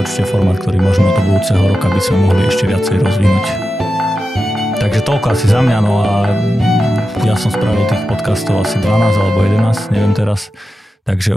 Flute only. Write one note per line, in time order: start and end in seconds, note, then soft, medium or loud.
0.00 0.57 B4 medium
0.80 1.00 B4 medium
0.98 1.17 C5 medium
1.18 1.48 E5 medium
1.50 1.56 E5 medium
1.55 1.75 D5 medium
1.74 1.94 C5 medium
1.92 2.12 B4 medium
2.10 2.31 A4 medium
2.29 2.68 B4 medium
2.66 3.04 A4 medium
3.05 3.22 D5 medium
3.22 3.34 C5 medium
3.35 3.44 F#5 medium
3.43 3.81 E5 medium
3.80 4.19 A5 medium
4.17 4.35 G5 loud
4.36 4.54 F#5 loud
4.56 4.75 F#5 medium
4.74 4.85 D5 medium
4.86 4.94 C5 medium
4.92 5.32 D5 medium
5.31 5.50 A4 medium
5.49 5.70 B4 medium
5.68 6.07 E5 medium
6.05 6.25 D5 medium
6.23 6.59 E5 medium
6.59 6.81 F#5 medium
6.80 7.17 E5 medium
7.16 7.36 F#5 medium
7.53 7.70 B4 medium
7.72 7.93 C5 medium
7.92 8.10 D5 medium
8.09 8.27 E5 medium
8.27 8.67 E5 medium
8.65 8.85 D5 medium
8.84 9.59 C5 medium
9.95 10.13 A4 medium